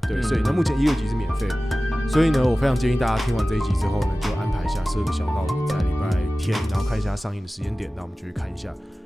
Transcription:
<<
  \new Staff \with { instrumentName = "Upright piano" } { \time 4/4 \key g \minor \tempo 4 = 143 g'''8 ees'''8 d'''8 bes''4. d'''8 fis'''8 | g'''8 d'''8 ees'''8 d'''2~ d'''8 | ees'''8 c'''8 bes''8 a''4. bes''8 c'''8 | d'''8 a''8 c'''8 d'''2~ d'''8 |
d'''8 r2. r8 | }
  \new Staff \with { instrumentName = "String section" } { \time 4/4 \key g \minor << { g'1~ | g'1~ | g'1 | fis'1 |
<bes, a g'>8 r2. r8 | } \\ { <bes, a>1~ | <bes, a>1 | <ees d'>1 | <d a>1 |
r1 | } >> }
  \new Staff \with { instrumentName = "808-style bass" } { \clef bass \time 4/4 \key g \minor g,,8. g,8. g,,4. g,,4 | g,,4.~ g,,16 g,,2~ g,,16 | ees,,8 bes,,16 ees,8 g,,16 ees,,8. bes,16. ees,,16. ees,,8. ees,16 | d,4 d8. d,8 a,16 d,8. a,16. d,16. |
g,,4 r2. | }
  \new DrumStaff \with { instrumentName = "Drums" } \drummode { \time 4/4 <hh bd>8. bd16 hh8 <hh bd ss>8 <hc hh>4 r16 hh16 hh8 | hh4 hh8 <hh ss>16 bd16 r8 hh8 r16 hh16 hc16 hh16 | <hh bd>8. bd16 hh8 <hh bd ss>8 <hc hh>4 r16 hh16 hh8 | hh4 hh8 <hh ss>16 bd16 r8 <hh bd>8 r16 hh16 <hc hho>16 hh32 hh32 |
<cymc hh bd>32 hh8. r32 r4 r4 r4 | }
>>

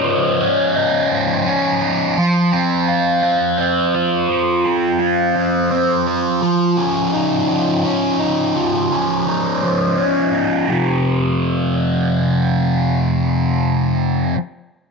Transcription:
\new Staff \with { instrumentName = "Distorted electric guitar" } { \time 6/8 \key des \lydian \tempo 4. = 56 <f des' ees'>8 des'8 ees'8 f8 des'8 ees'8 | f8 c'8 f'8 f8 c'8 f'8 | f8 c'8 f'8 f8 c'8 f'8 | f8 des'8 ees'8 f8 des'8 ees'8 |
f8 des'8 ees'8 f8 des'8 ees'8 | <f, c f>2.~ | <f, c f>2. | }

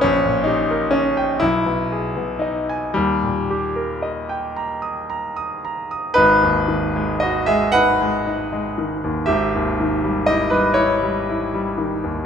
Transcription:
<<
  \new Staff \with { instrumentName = "Grand piano" } { \time 12/8 \key gis \minor \tempo 4. = 39 cis'8 dis'8 cis'8 e'4 dis'8 g2~ g8 r8 | <dis' b'>4 <fis' dis''>16 <gis' e''>16 <b' fis''>4. <g' e''>4 <g' dis''>16 <dis' b'>16 <e' cis''>4. | }
  \new Staff \with { instrumentName = "Grand piano" } { \clef bass \time 12/8 \key gis \minor ais,,16 ais,16 g'16 ais'16 dis''16 g''16 b,,16 b,16 gis'16 b,16 dis''16 gis''16 dis,16 ais,16 g'16 ais'16 dis''16 g''16 ais''16 dis'''16 ais''16 dis'''16 ais''16 dis'''16 | gis,,16 dis,16 dis16 gis16 dis'16 gis16 dis'16 gis16 dis'16 gis16 dis16 dis,16 gis,,16 dis,16 dis16 g16 e'16 g8 g16 e'16 g16 dis16 dis,16 | }
>>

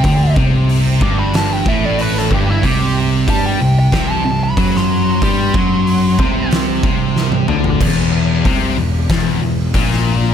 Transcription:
<<
  \new Staff \with { instrumentName = "Lead electric guitar" } { \time 4/4 \key c \lydian \tempo 4 = 93 g''8 r4 d'''16 b''16 a''16 g''16 e''16 d''16 b'16 a'16 g'16 e'16 | g'8 r8 a''16 g''8 g''8 a''8 b''8 c'''8. | c'''2 r2 | r1 | }
  \new Staff \with { instrumentName = "Distorted electric guitar" } { \clef bass \time 4/4 \key c \lydian d8 c4 g,4 a,4 g,8 | c4 g8 c8 c8 c8 fis4 | g8 fis4 c4 c4 d8 | e,4 c8 e,8 e,8 e,8 ais,4 | }
  \new Staff \with { instrumentName = "Distorted electric guitar" } { \clef bass \time 4/4 \key c \lydian d8 c4 g,4 a,4 g,8 | c4 g8 c8 c8 c8 fis4 | g8 fis4 c4 c4 d8 | r1 | }
  \new Staff \with { instrumentName = "Distorted electric guitar" } { \clef bass \time 4/4 \key c \lydian d8 c4 g,4 a,4 g,8 | c4 g8 c8 c8 c8 fis4 | g8 fis4 c4 c4 d8 | e,4 c8 e,8 e,8 e,8 ais,4 | }
  \new Staff \with { instrumentName = "Picked electric bass" } { \clef bass \time 4/4 \key c \lydian d,8 c,4 g,,4 a,,4 g,,8 | c,4 g,8 c,8 c,8 c,8 fis,4 | g,8 fis,4 c,4 c,4 d,8 | e,,4 c,8 e,,8 e,,8 e,,8 ais,,4 | }
  \new DrumStaff \with { instrumentName = "Drums" } \drummode { \time 4/4 <hho bd>8 bd8 hho8 bd8 <hho sn>8 bd8 hho16 sn16 bd8 | <hho bd>4 <hho bd>4 <hho bd sn>4 <hho bd>16 sn8. | <hho bd>8 bd8 hho8 bd8 <hho sn>8 bd8 sn16 tommh16 toml16 tomfh16 | <cymc bd>4 <hho bd>4 <hho bd sn>4 <hho bd>16 sn8. | }
>>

